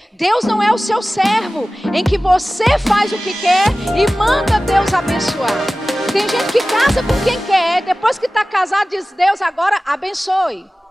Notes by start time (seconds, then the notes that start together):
0.43 G#3 A#3 C4 D#4 G4
1.23 G#3 A#3 C4 D4, snare
1.27 F4
1.84 G3 A#3 D4 D#4
1.88 F4
2.06 kick
2.66 kick
2.84 G#3 A#3 C4 D#4, snare, reverse cymbal
2.88 G4
3.65 F1 G#3 A#3 C4 D#4 G4 G#4 A#4 F5, kick, snare, closed hi-hat, riser
3.78 A#4
3.87 D#4 G4 G#4 A#4 C5 F5, closed hi-hat
3.98 D#4 G4 G#4 A#4 F5
4.07 D#4 G4 G#4 A#4 G5, kick, snare, closed hi-hat
4.18 F4
4.27 D#4 G4 G#4 A#4 D#5 G5, closed hi-hat
4.38 G#4
4.46 A#1 G#3 A#3 C4 D4 F4 F5, kick, snare, closed hi-hat
4.58 C5
4.68 D4 G#4 A#4 C5 D5 F5, closed hi-hat
4.78 D4 G#4 A#4 C5 D5
4.88 D4, kick, snare, closed hi-hat
4.99 D4 F4 G#4 A#4 C5 F5
5.06 A#1 G3 A#3 D4 D#4 F4 G4 A#4 D5 A#5, closed hi-hat
5.19 G4
5.28 D#4 G4 A#4 D5 D#5 F5, kick, snare, closed hi-hat
5.39 A#4
5.48 D#4 G4 A#4 D5 D#5 F5, snare, closed hi-hat
5.59 D#4 G4 A#4 D5 F5
5.68 D4 D#4 G4 A#4 D5 G5, kick, snare, closed hi-hat
5.79 D#4
5.88 D4 D#4 G4 A#4 C5 D5 G5, snare, closed hi-hat
5.99 G4
6.07 G#1 G#3 A#3 C4 D#4 G#4 G5, kick, snare, closed hi-hat
6.11 G4
6.19 D#5, snare
6.29 D#4 G4 G#4 C5 G5, snare, closed hi-hat
6.39 D#4 G4 G#4 C5 D#5 F5, snare
6.49 D#4, kick, snare, closed hi-hat
6.60 D#4 G4 G#4 C5 G5, snare
6.69 D#4 G4 G#4 C5 A#5, snare, closed hi-hat
6.80 C5, snare
6.86 F1 G#3 A#3 C4 F5, kick, snare
6.91 D#4 G4
7.06 F1 G#3 A#3 C4 D#4 G4 G#4 A#4 F5, kick, crash
7.11 D#4 G4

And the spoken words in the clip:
Deus não é o seu servo, em que você faz o que quer e manda Deus abençoar. Tem gente que casa com quem quer, depois que está casado, diz: Deus, agora abençoe.